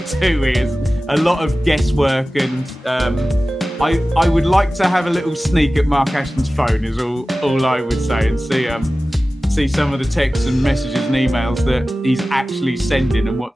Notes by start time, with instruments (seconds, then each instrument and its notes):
Already playing: tine electric piano C5
0.11 fingered electric bass D2, tine electric piano B4, high conga, shaker
0.23 fingered electric bass G#1, closed hi-hat, low conga, shaker
0.43 tine electric piano C5, shaker
0.55 fingered electric bass G1, tine electric piano A3 A#3 F4 D5, kick, closed hi-hat, shaker
0.72 shaker
0.85 kick, shaker
1.02 shaker
1.16 snare, closed hi-hat, shaker
1.33 muted fingered electric bass stroke, high conga, shaker
1.47 fingered electric bass A#1, tine electric piano A4, low conga, shaker
1.49 shaker
1.64 shaker
1.77 fingered electric bass D2, tine electric piano A3 A#3 F4, kick, closed hi-hat, shaker
1.95 shaker
2.08 closed hi-hat, shaker
2.26 high conga, shaker
2.38 snare, closed hi-hat, shaker
2.57 high conga, shaker
2.68 closed hi-hat, low conga, shaker
2.87 shaker
2.98 fingered electric bass G1, tine electric piano A#3 F4 A4 C5, closed hi-hat, shaker
3.17 tine electric piano D5, snare, shaker
3.30 kick, shaker
3.48 tine electric piano C5, shaker
3.61 snare, closed hi-hat, shaker
3.79 tine electric piano A#4, muted fingered electric bass stroke, high conga, shaker
3.92 fingered electric bass A#1, low conga, shaker
3.93 shaker
4.09 tine electric piano C5, shaker
4.22 fingered electric bass D2, tine electric piano D5, kick, closed hi-hat, shaker
4.40 shaker
4.52 kick, closed hi-hat, shaker
4.71 high conga, shaker
4.83 snare, closed hi-hat, shaker
5.01 high conga, shaker
5.14 tine electric piano A#4, closed hi-hat, low conga, shaker
5.32 shaker
5.45 fingered electric bass C2, tine electric piano D#3 A#3 D4, kick, closed hi-hat, shaker
5.62 shaker
5.75 kick, shaker
5.93 shaker
6.06 snare, closed hi-hat, shaker
6.24 muted fingered electric bass stroke, high conga, shaker
6.38 fingered electric bass D2, low conga, shaker
6.55 shaker
6.68 fingered electric bass G1, kick, closed hi-hat, shaker
6.86 shaker
6.98 closed hi-hat, shaker
7.16 high conga, shaker
7.29 tine electric piano D5, snare, closed hi-hat, shaker
7.47 tine electric piano C5, high conga, shaker
7.59 closed hi-hat, low conga, shaker
7.71 tine electric piano A#4
7.78 shaker
7.90 fingered electric bass C2, tine electric piano D#3 A#3 D4 A4, closed hi-hat, shaker
8.09 tine electric piano G4, snare, shaker
8.21 kick, shaker
8.31 tine electric piano A#4
8.39 shaker
8.52 snare, closed hi-hat, shaker
8.69 muted fingered electric bass stroke, high conga, shaker
8.82 fingered electric bass D#2, low conga, shaker
8.84 shaker
8.99 shaker
9.13 kick, closed hi-hat, shaker
9.30 shaker
9.43 fingered electric bass G2, kick, closed hi-hat, shaker
9.60 fingered electric bass C2, high conga, shaker
9.73 fingered electric bass D2, snare, closed hi-hat, shaker
9.92 high conga, shaker
10.03 fingered electric bass A1, closed hi-hat, low conga, shaker
10.22 fingered electric bass G#1, shaker
10.33 fingered electric bass G1, tine electric piano A#3 F4 A4 A#4, kick, closed hi-hat, crash
10.64 tine electric piano D4 D5, kick, shaker
10.94 tine electric piano D4 D5, snare, closed hi-hat
11.14 muted fingered electric bass stroke
11.26 fingered electric bass A#1, tine electric piano A3 A#3 C4 F4 C5, shaker
11.56 fingered electric bass D2, tine electric piano A#3 A#4, kick, closed hi-hat
11.87 tine electric piano G3 G4, closed hi-hat, shaker
12.19 snare, closed hi-hat
12.48 tine electric piano F3 F4, closed hi-hat, shaker
12.80 fingered electric bass G1, tine electric piano A3 A#3 F4, closed hi-hat
12.98 snare
13.11 tine electric piano G3 G4, kick, shaker
13.28 tine electric piano A3 A4